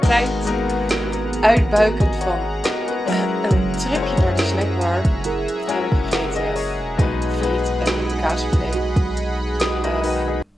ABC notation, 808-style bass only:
X:1
M:4/4
L:1/16
Q:"Swing 16ths" 1/4=69
K:G#m
V:1 name="808-style bass" clef=bass
G,,,6- G,,, G,,,2 G,,,3 z4 | F,,,3 F,,4 F,,,2 z2 F,,,4 E,,, | B,,,6- B,,, B,,,2 B,,,6- B,,, |]